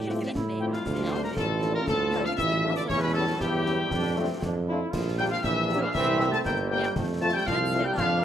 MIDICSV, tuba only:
0, 0, Header, 1, 2, 480
1, 0, Start_track
1, 0, Key_signature, -1, "major"
1, 0, Tempo, 508475
1, 815, Time_signature, 2, 2, 24, 8
1, 7775, End_track
2, 0, Start_track
2, 0, Title_t, "Tuba"
2, 0, Program_c, 0, 58
2, 0, Note_on_c, 0, 45, 88
2, 255, Note_off_c, 0, 45, 0
2, 333, Note_on_c, 0, 45, 96
2, 734, Note_off_c, 0, 45, 0
2, 804, Note_on_c, 0, 38, 96
2, 1209, Note_off_c, 0, 38, 0
2, 1288, Note_on_c, 0, 33, 100
2, 1691, Note_off_c, 0, 33, 0
2, 1766, Note_on_c, 0, 38, 102
2, 2170, Note_off_c, 0, 38, 0
2, 2251, Note_on_c, 0, 33, 101
2, 2653, Note_off_c, 0, 33, 0
2, 2732, Note_on_c, 0, 40, 103
2, 3133, Note_off_c, 0, 40, 0
2, 3208, Note_on_c, 0, 40, 99
2, 3611, Note_off_c, 0, 40, 0
2, 3691, Note_on_c, 0, 41, 108
2, 4053, Note_off_c, 0, 41, 0
2, 4174, Note_on_c, 0, 41, 110
2, 4574, Note_off_c, 0, 41, 0
2, 4653, Note_on_c, 0, 34, 108
2, 5054, Note_off_c, 0, 34, 0
2, 5133, Note_on_c, 0, 34, 112
2, 5534, Note_off_c, 0, 34, 0
2, 5615, Note_on_c, 0, 36, 110
2, 6015, Note_off_c, 0, 36, 0
2, 6093, Note_on_c, 0, 31, 110
2, 6493, Note_off_c, 0, 31, 0
2, 6567, Note_on_c, 0, 41, 104
2, 6970, Note_off_c, 0, 41, 0
2, 7047, Note_on_c, 0, 36, 100
2, 7450, Note_off_c, 0, 36, 0
2, 7527, Note_on_c, 0, 41, 101
2, 7775, Note_off_c, 0, 41, 0
2, 7775, End_track
0, 0, End_of_file